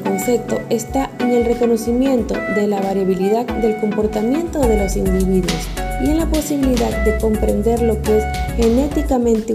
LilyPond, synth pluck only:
\new Staff \with { instrumentName = "Synth pluck" } { \time 4/4 \key fis \minor \tempo 4 = 105 <a d' fis' b'>16 r8 <a d' fis' b'>16 r4 <a d' fis' b'>16 r8 <a d' fis' b'>8. <a d' fis' b'>8 | <a b e' b'>16 r8 <a b e' b'>16 r4 <a b e' b'>16 r8 <a b e' b'>8. <a b e' b'>8 | <a cis' fis' cis''>16 r8 <a cis' fis' cis''>16 r4 <a cis' fis' cis''>16 r8 <a cis' fis' cis''>8. <a cis' fis' cis''>8 | <b cis' fis' cis''>16 r8 <b cis' fis' cis''>16 r4 <b cis' fis' cis''>16 r8 <b cis' fis' cis''>8. <b cis' fis' cis''>8 | }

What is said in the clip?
concepto está en el reconocimiento de la variabilidad del comportamiento de los individuos y en la posibilidad de comprender lo que es genéticamente